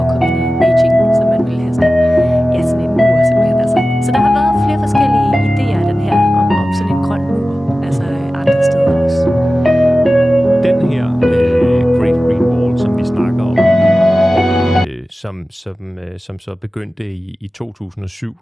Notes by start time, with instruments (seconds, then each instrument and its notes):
Already playing: felt piano E2 B2, clean electric guitar E5
0.21 felt piano E3, clean electric guitar F#5
0.60 felt piano B2, clean electric guitar E5
0.99 felt piano G#3
1.39 felt piano B2
1.78 felt piano E2
1.82 clean electric guitar D#5
2.17 felt piano B2
2.58 felt piano E3
2.96 felt piano B2, clean electric guitar E5
3.36 felt piano G#3
3.76 felt piano B2, clean electric guitar F#5
4.15 felt piano C#2, clean electric guitar G#5
4.54 felt piano G#2
4.94 felt piano C#3, clean electric guitar G#5
5.32 felt piano G#2, clean electric guitar F5
5.72 felt piano F3
6.11 felt piano G#2, clean electric guitar G#5
6.50 felt piano F#2, clean electric guitar A#5
6.89 felt piano C#3
7.29 felt piano A#3
7.68 felt piano C#3
8.08 felt piano C#4
8.47 felt piano C#3, clean electric guitar C#5
8.86 felt piano E2
9.27 felt piano B2
9.65 felt piano E3, clean electric guitar D#5
10.05 felt piano B2, clean electric guitar C#5
10.44 felt piano G#3
10.83 felt piano B2
11.22 felt piano E2, clean electric guitar B4
11.61 felt piano B2
12.01 felt piano E3
12.40 felt piano B2
12.79 felt piano G#3
13.19 felt piano B2
13.57 felt piano F#1 F#2, string section F#2 E3 B3 G#4 F#5, clean electric guitar E5
14.35 felt piano B3 E4 F#4, clean electric guitar F#5
14.76 clean electric guitar F#5